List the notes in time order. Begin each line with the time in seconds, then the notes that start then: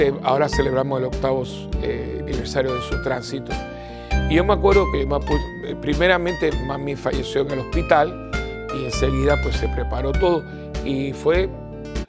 Already playing: E2 E3 G3 A3 C4 E4 A4 A5
0.30 G4 A4
0.52 D2 D3 A#3 A#5, kick
0.89 D4
1.12 G3 G4, kick, snare
1.49 D4 A#4
1.71 D2 D3 F#3 A3 D4 F#4 A4, kick
2.09 A3 D4
2.31 F#3 A3 F#4, kick, snare
2.68 D4 A4 D5
2.91 A#1 A#2 F3 F5, kick
3.28 A#3 D4
3.50 A#3 C4 D5 G5, kick, snare
3.70 D4
3.89 A#3 D5
4.11 C2 C3 G3 D#4 G4 G5, kick
4.15 C5
4.49 C4 D#4
4.71 G3 G4 C6, kick, snare
5.08 D#4 A4
5.21 C5
5.27 A5
5.31 A#1 A#2 F3 A#5, kick
5.68 D4
5.92 A#3 F4 D5, kick, snare
6.28 D4 D5 A#5
6.51 A1 A2 F3 A5, kick
6.90 C4
7.13 A3 G4, kick, snare
7.50 G4 A4 C5
7.72 A1 A2 C4 D#5, kick
8.10 C4 D#4
8.33 A3 G4 A4 F5, kick, snare
8.52 A4
8.69 D#4 C5 D#5
8.93 C2 C3 G3 D5, kick
9.29 C4 F5
9.43 D4
9.54 G3 G4 G5, kick, snare
9.91 D4 D5
10.14 D2 D3 F#3 F#5, kick
10.51 A3 D4
10.74 A3 D4 F#4, kick, snare
11.11 A3 A4
11.34 A1 A2 C4 F#4, kick
11.53 D4
11.71 A3 C4
11.85 D4
11.95 F#3 A3, kick, snare